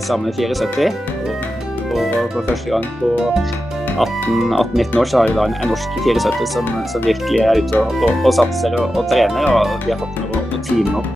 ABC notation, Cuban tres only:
X:1
M:4/4
L:1/8
Q:1/4=172
K:Gmix
V:1 name="Cuban tres"
C2 G C2 G2 c- | c G2 c2 E G2 | D2 F D2 F2 d- | d B2 d2 G B2 |
D2 G D2 G2 e- | e c2 e2 G c2 | F2 A F2 A2 d- | d A2 d2 G A2 |]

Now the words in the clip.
samme 74. Og, mm. og for første gang på 18-19 år så har de da en, en norsk 74 som, som, virkelig er ute og, og, og satser og, og, trener. Og de har fått lov å, å teame opp